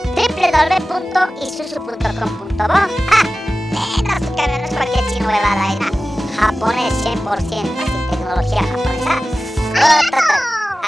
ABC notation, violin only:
X:1
M:2/4
L:1/16
Q:1/4=123
K:none
V:1 name="Violin"
B2 ^d ^f e d2 B | A4 z4 | z6 A B | c2 A G A3 z |
z6 A B | c A B c3 z2 | z6 B c- | c z4 z B c/2 ^d/2 |
c z4 z A B | c c2 B A2 A2 | z8 |]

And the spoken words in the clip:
www.isuzu.com.bo ¡Ja! Su camión, no es cualquier chino huevada ahí, nada. Japonés 100%, así, tecnología japonesa. Oh.